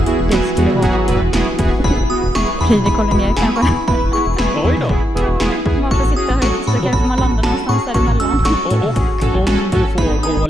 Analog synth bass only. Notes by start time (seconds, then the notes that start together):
0.19 E1
0.32 E1
0.57 E2
0.83 E1
1.08 E1
1.21 E1
1.33 E1
1.59 E2
1.84 E1
1.97 E1
2.22 E1
2.35 E1
2.60 E2
2.86 E1
3.11 E1
3.24 E1
3.37 E1
3.62 E2
3.88 E1
4.00 E1
4.26 E1
4.38 E1
4.64 E2
4.89 E1
5.15 E1
5.27 E1
5.40 E1
5.66 E2
5.91 A1
6.04 A1
6.29 A1
6.42 A1
6.67 A2
6.93 A1
7.18 A1
7.31 A1
7.44 A1
7.69 A2
7.94 A1
8.07 A1
8.32 A1
8.45 A1
8.71 A2
8.96 A1
9.21 A1
9.34 A1
9.47 A1
9.72 A2
9.98 G#1
10.11 G#1
10.36 G#1